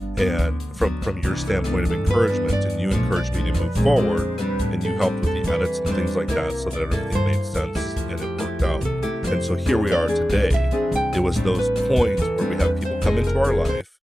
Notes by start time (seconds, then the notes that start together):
Already playing: G1 G2 B3 D4 G4
0.17 D2 B3 D4, kick, cross-stick, closed hi-hat
0.39 D2 D3, kick, closed hi-hat
0.60 closed hi-hat
0.80 D2 F#3 B3 D4, closed hi-hat
1.02 kick, cross-stick, closed hi-hat
1.23 C2 C3 E3 B3 D4, kick, closed hi-hat, shaker
1.44 A4, closed hi-hat, shaker
1.64 E3 B3 D4, cross-stick, closed hi-hat, shaker
1.85 G2, kick, closed hi-hat, shaker
1.90 A4
2.06 G2, kick, closed hi-hat, shaker
2.10 B4
2.27 E3 B3 D4, closed hi-hat, shaker
2.48 G2, cross-stick, closed hi-hat, shaker
2.53 D5
2.70 closed hi-hat, shaker
2.91 B1 B2 F3 A3 D4 C#5, kick, cross-stick, closed hi-hat, shaker
3.12 D5, closed hi-hat, shaker
3.33 F3 A3 D4, closed hi-hat, shaker
3.54 F2 B4, kick, cross-stick, closed hi-hat, shaker
3.75 A#1 A#2 G#3 C4 D4 G#4, kick, closed hi-hat, shaker
3.96 G#3 C4 D4 A#4, closed hi-hat, shaker
4.17 F2 C5, closed hi-hat, shaker
4.38 G3 C4 D4 B4, cross-stick, closed hi-hat, shaker
4.60 A1 A2, kick, closed hi-hat, shaker
4.81 A4, closed hi-hat, shaker
5.01 G3 C4 D4, cross-stick, closed hi-hat, shaker
5.23 E2 A4, kick, closed hi-hat, shaker
5.44 E2 E3 B4, kick, closed hi-hat, shaker
5.65 closed hi-hat, shaker
5.85 E2 G3 C4 D4, cross-stick, closed hi-hat, shaker
5.91 C5
6.07 closed hi-hat, shaker
6.28 C2 C3 A#3 E4 A#4, kick, cross-stick, closed hi-hat, shaker
6.50 closed hi-hat, shaker
6.71 D5, closed hi-hat, shaker
6.91 G2 A#3 E4 A4, kick, cross-stick, closed hi-hat, shaker
7.12 G2 C5, kick, closed hi-hat, shaker
7.33 closed hi-hat, shaker
7.53 D2 A4, closed hi-hat, shaker
7.75 E2 A3 E4 G4, kick, cross-stick, closed hi-hat, shaker
7.96 F2 F3, kick, closed hi-hat, shaker
8.17 closed hi-hat, shaker
8.22 G4
8.39 A3 E4 G4, cross-stick, closed hi-hat, shaker
8.59 C2, kick, closed hi-hat, shaker
8.64 G4
8.81 C2 C3, kick, closed hi-hat, shaker
8.85 A4
9.02 A3 E4 G4, closed hi-hat, shaker
9.23 F2, cross-stick, closed hi-hat, shaker
9.27 C5
9.45 closed hi-hat, shaker
9.65 E2 E3 C4 D4 G#4, kick, cross-stick, closed hi-hat, shaker
9.87 closed hi-hat, shaker
9.92 D5
10.08 C4 D4 G#4, closed hi-hat, shaker
10.29 C2 D5, kick, cross-stick, closed hi-hat, shaker
10.50 C2 E3, kick, closed hi-hat, shaker
10.54 E5
10.71 C4 D4 G#4, closed hi-hat, shaker
10.91 C2, closed hi-hat, shaker
10.96 G5
11.13 cross-stick, closed hi-hat, shaker
11.34 A1 A2 G3 C4 D4, kick, closed hi-hat, shaker
11.55 B4, closed hi-hat, shaker
11.76 G3 C4 D4, cross-stick, closed hi-hat, shaker
11.96 E2, kick, closed hi-hat, shaker
12.01 B4
12.17 E2 E3, kick, closed hi-hat, shaker
12.22 A4
12.38 G3 C4 D4, closed hi-hat, shaker
12.60 E2, cross-stick, closed hi-hat, shaker
12.64 B4
12.81 closed hi-hat, shaker
12.85 C5
13.01 F1 F3 C4 D#4 G#4, kick, cross-stick, closed hi-hat, shaker
13.06 D#5
13.23 A#4, closed hi-hat, shaker
13.44 C4 D#4 G#4, closed hi-hat, shaker
13.65 C2, kick, cross-stick, closed hi-hat, shaker
13.69 C5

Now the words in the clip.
And from, from your standpoint of encouragement, and you encouraged me to move forward, and you helped with the edits and things like that so that everything made sense and it worked out. And so here we are today it was those points where we have people come into our life.